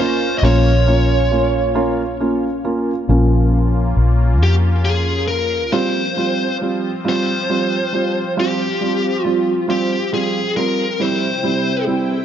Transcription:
0.00 0.39 A#1 medium
0.00 0.25 A#3 medium
0.00 3.05 A#3 medium
0.00 0.25 C#4 medium
0.00 3.05 C#4 medium
0.00 0.25 F4 medium
0.00 3.04 F4 medium
0.00 0.37 C5 medium
0.38 0.44 D#5 medium
0.43 3.04 A#1 medium
0.43 0.69 A#3 medium
0.43 0.69 C#4 medium
0.43 0.69 F4 medium
0.43 2.17 C#5 medium
0.87 1.13 A#3 medium
0.87 1.13 C#4 medium
0.87 1.13 F4 medium
1.31 1.57 A#3 medium
1.31 1.57 C#4 medium
1.31 1.58 F4 medium
1.75 2.01 A#3 medium
1.75 2.01 C#4 medium
1.75 2.01 F4 loud
2.20 2.46 A#3 medium
2.20 2.46 C#4 medium
2.20 2.46 F4 medium
2.64 2.90 A#3 medium
2.64 2.90 C#4 medium
2.64 2.90 F4 medium
3.08 3.93 A#1 medium
3.08 4.37 F3 soft
3.08 5.70 A#3 medium
3.08 4.37 A#3 soft
3.08 5.70 C#4 medium
3.08 4.37 C#4 soft
3.08 5.70 F4 medium
3.97 4.41 A#1 medium
4.41 5.69 F2 medium
4.41 4.55 G4 medium
4.85 5.27 G#4 medium
5.28 5.74 A#4 medium
5.72 10.95 F3 medium
5.72 5.98 G3 medium
5.72 5.99 C4 medium
5.72 12.25 C4 medium
5.72 5.99 F4 medium
5.72 10.96 F4 medium
5.72 6.57 C5 medium
6.17 6.43 G3 medium
6.17 6.43 C4 medium
6.17 6.43 F4 medium
6.61 6.87 G3 medium
6.61 6.87 C4 medium
6.61 6.87 F4 medium
7.04 7.30 G3 medium
7.04 7.31 C4 medium
7.04 7.31 F4 medium
7.09 8.35 C5 medium
7.49 7.75 G3 medium
7.49 7.75 C4 medium
7.49 7.75 F4 medium
7.92 8.18 G3 medium
7.92 8.19 C4 medium
7.92 8.19 F4 medium
8.37 8.62 G3 medium
8.37 8.63 C4 medium
8.37 8.63 F4 medium
8.37 9.25 G4 medium
8.81 9.06 G3 medium
8.81 9.06 C4 medium
8.81 9.07 F4 medium
9.25 9.50 G3 medium
9.25 9.50 C4 medium
9.25 9.65 F4 medium
9.25 9.50 F4 medium
9.68 9.93 G3 medium
9.68 9.94 C4 medium
9.68 9.94 F4 medium
9.68 10.13 G4 medium
10.13 10.38 G3 medium
10.13 10.38 C4 medium
10.13 10.38 F4 medium
10.13 10.56 G#4 medium
10.56 10.81 G3 medium
10.56 10.81 C4 medium
10.56 10.82 F4 medium
10.56 11.01 A#4 medium
11.00 12.25 C3 medium
11.00 11.25 G3 medium
11.00 11.25 C4 medium
11.00 12.25 E4 medium
11.00 11.25 E4 medium
11.00 11.84 C5 medium
11.00 12.25 G5 medium
11.43 11.69 G3 medium
11.43 11.69 C4 medium
11.43 11.69 E4 medium
11.87 12.13 G3 medium
11.87 12.13 C4 medium
11.87 12.13 E4 medium

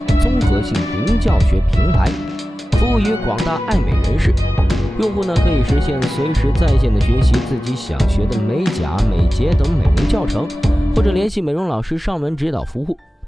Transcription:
0.00 0.10 G2 medium
0.00 2.75 B2 medium
0.00 2.68 E3 medium
0.00 2.68 E4 medium
0.00 2.68 F#4 medium
0.00 2.68 D5 medium
0.08 0.36 E1 loud
0.08 0.73 G2 medium
0.08 0.38 E5 loud
0.08 0.39 E6 medium
0.08 kick loud
0.08 closed hi-hat loud
0.41 2.41 F#3 medium
0.41 0.72 F#5 medium
0.41 0.72 F#6 medium
0.41 kick loud
0.41 closed hi-hat medium
0.75 2.05 G2 medium
0.75 1.25 D5 medium
0.75 1.26 D6 medium
0.75 finger snap medium
0.75 snare loud
0.75 closed hi-hat medium
1.07 1.90 E1 medium
1.07 closed hi-hat medium
1.28 1.40 E5 medium
1.28 1.40 E6 medium
1.28 kick medium
1.40 kick medium
1.40 closed hi-hat medium
1.73 1.92 E5 medium
1.73 1.92 E6 medium
1.73 kick medium
1.73 closed hi-hat medium
1.94 2.05 F#1 medium
1.94 kick medium
2.06 2.72 G2 medium
2.06 finger snap medium
2.06 snare loud
2.06 closed hi-hat medium
2.28 snare soft
2.39 closed hi-hat medium
2.59 closed hi-hat medium
2.72 3.00 G#1 loud
2.72 7.96 A#2 medium
2.72 3.38 A#2 medium
2.72 11.26 F#4 medium
2.72 7.96 G#4 medium
2.72 7.96 B4 medium
2.72 3.03 D#5 loud
2.72 3.03 D#6 medium
2.72 kick loud
2.72 closed hi-hat loud
3.05 5.03 F#3 medium
3.05 3.35 F#5 medium
3.05 3.36 F#6 medium
3.05 closed hi-hat medium
3.37 4.68 A#2 medium
3.37 3.88 B4 medium
3.37 3.88 B5 medium
3.37 finger snap medium
3.37 snare loud
3.37 closed hi-hat medium
3.71 4.54 F#1 medium
3.71 closed hi-hat medium
3.92 4.04 D#5 medium
3.92 4.04 D#6 medium
3.92 kick loud
4.04 closed hi-hat medium
4.25 kick loud
4.37 4.56 D#5 medium
4.37 4.56 D#6 medium
4.37 closed hi-hat medium
4.58 4.85 F#1 loud
4.58 kick loud
4.70 5.35 A#2 medium
4.70 finger snap medium
4.70 snare loud
4.70 closed hi-hat medium
5.03 closed hi-hat medium
5.23 closed hi-hat medium
5.36 5.63 G#1 loud
5.36 6.01 A#2 medium
5.36 5.66 D#5 loud
5.36 5.66 D#6 medium
5.36 kick loud
5.36 closed hi-hat loud
5.68 7.66 F#3 medium
5.68 6.00 F#5 medium
5.68 6.00 F#6 medium
5.68 kick loud
5.68 closed hi-hat medium
6.02 7.32 A#2 medium
6.02 6.52 B4 medium
6.02 6.53 B5 medium
6.02 finger snap medium
6.02 snare loud
6.02 closed hi-hat medium
6.35 7.18 G#1 medium
6.35 closed hi-hat medium
6.55 6.67 D#5 medium
6.55 6.67 D#6 medium
6.55 kick medium
6.68 kick medium
6.68 closed hi-hat medium
7.01 7.19 D#5 medium
7.01 7.20 D#6 medium
7.01 kick medium
7.01 closed hi-hat medium
7.22 7.32 B1 loud
7.22 kick loud
7.33 8.00 A#2 medium
7.33 finger snap medium
7.33 snare loud
7.33 closed hi-hat medium
7.66 closed hi-hat medium
7.86 closed hi-hat medium
7.99 8.27 E1 loud
7.99 11.26 E3 medium
7.99 9.98 G3 medium
7.99 11.26 E4 medium
7.99 11.26 D5 medium
7.99 kick loud
7.99 closed hi-hat loud
8.32 10.32 F#3 medium
8.32 closed hi-hat medium
8.66 10.64 B2 medium
8.66 finger snap medium
8.66 snare loud
8.66 closed hi-hat medium
8.99 9.81 F#1 medium
8.99 closed hi-hat medium
9.19 kick medium
9.31 closed hi-hat medium
9.52 kick loud
9.64 closed hi-hat medium
9.85 10.12 F#1 medium
9.85 kick medium
9.97 10.63 G2 medium
9.97 finger snap medium
9.97 snare loud
9.97 closed hi-hat medium
10.30 closed hi-hat medium
10.50 closed hi-hat medium
10.63 10.91 E1 loud
10.63 11.26 G2 medium
10.63 kick loud
10.63 closed hi-hat loud
10.96 11.26 F#3 medium
10.96 kick loud
10.96 closed hi-hat medium

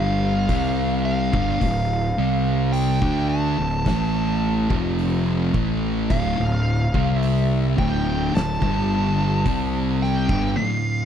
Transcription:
0.00 0.45 G1 medium
0.00 0.48 G2 medium
0.00 0.48 D3 medium
0.00 0.48 G3 medium
0.00 1.04 F5 medium
0.49 1.30 C2 loud
0.49 1.32 C3 medium
0.49 1.32 G3 loud
0.49 1.32 C4 loud
0.49 kick loud
0.49 open hi-hat medium
1.05 2.79 F5 medium
1.33 1.60 G1 medium
1.33 1.60 G2 medium
1.33 1.60 D3 medium
1.33 kick loud
1.61 2.14 D1 medium
1.61 2.07 D2 medium
1.61 2.07 A2 medium
1.61 kick medium
1.61 open hi-hat medium
2.18 2.98 C2 medium
2.18 3.00 C3 medium
2.18 3.01 G3 loud
2.18 3.01 C4 medium
2.72 3.29 G5 medium
2.72 open hi-hat medium
3.02 3.54 D2 loud
3.02 3.56 D3 medium
3.02 3.56 A3 medium
3.02 3.57 D4 medium
3.02 kick loud
3.29 5.50 A5 medium
3.57 3.84 D1 medium
3.57 3.86 D2 medium
3.57 3.85 A2 medium
3.86 4.66 A1 loud
3.86 4.69 A2 medium
3.86 4.69 E3 medium
3.86 4.69 A3 medium
3.86 kick medium
3.86 snare medium
3.86 open hi-hat soft
4.70 5.50 F1 medium
4.70 5.53 F2 medium
4.70 5.53 C3 loud
4.70 5.53 F3 loud
4.70 kick loud
4.99 open hi-hat soft
5.54 6.06 A1 medium
5.54 6.09 A2 medium
5.54 6.09 E3 loud
5.54 6.09 A3 medium
5.54 kick medium
6.10 6.36 D1 medium
6.10 6.37 D2 medium
6.10 6.37 A2 loud
6.10 7.16 F5 medium
6.10 kick loud
6.10 open hi-hat medium
6.38 6.91 D1 medium
6.38 6.83 D2 medium
6.38 6.83 A2 medium
6.94 7.74 C2 medium
6.94 7.76 C3 medium
6.94 7.77 G3 medium
6.94 7.77 C4 loud
6.94 kick loud
7.16 7.74 E5 medium
7.23 open hi-hat medium
7.78 8.30 D1 loud
7.78 8.32 D2 loud
7.78 8.33 A2 medium
7.78 8.33 D3 loud
7.78 8.35 G5 medium
7.78 kick loud
8.34 8.61 D1 medium
8.34 8.62 D2 medium
8.34 8.62 A2 medium
8.34 9.98 A5 loud
8.34 snare loud
8.34 open hi-hat medium
8.62 9.42 G1 loud
8.62 9.44 G2 medium
8.62 9.45 D3 medium
8.62 9.45 G3 medium
8.62 kick loud
9.46 10.26 C2 loud
9.46 10.28 C3 loud
9.46 10.28 G3 loud
9.46 10.28 C4 loud
9.46 kick loud
9.46 open hi-hat medium
10.03 10.54 G5 loud
10.03 snare soft
10.29 10.55 G1 medium
10.29 10.56 G2 medium
10.29 10.56 D3 medium
10.29 kick loud
10.57 11.02 D2 medium
10.57 11.02 A2 medium
10.57 11.05 F5 medium

